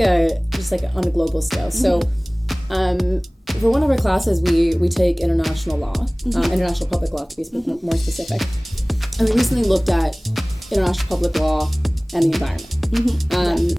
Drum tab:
CC |----------------|----------------|----------------|----------------|
HH |x-x-x-x-x-x-x-x-|x-x-x-x-x-x-x-x-|x-x-x-x-x-x-x-x-|x-x-x-x-x-x-----|
SH |----------------|----------------|----------------|xxxxxxxxxxxx----|
CP |----x-------x---|----x-------x---|----x-------x---|----x-----------|
SD |----o-------o---|----o-------o---|----o-------o---|----o-----------|
BD |o---o---o---o---|o---o---o---o---|o---o---o---o---|o---o---o-------|

CC |x---------------|----------------|----------------|
HH |-xox-xox-xox-xox|-xox-xox-xox-xox|-xox-xox-xox-xox|
SH |xxxxxxxxxxxxxxxx|xxxxxxxxxxxxxxxx|xxxxxxxxxxxxxxxx|
CP |----x----x--x---|----x----x--x---|----x----x--x---|
SD |----o-------o---|----o-------o---|----o-------o---|
BD |o---o---o---o---|o---o---o---o---|o---o---o---o---|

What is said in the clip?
a just like on a global scale. So. Mm-hmm. Um, for one of our classes, we we take international law, uh, mm-hmm. uh, international public law to be spe- mm-hmm. more specific, and we recently looked at international public law and the environment. Mm-hmm. Um, yeah.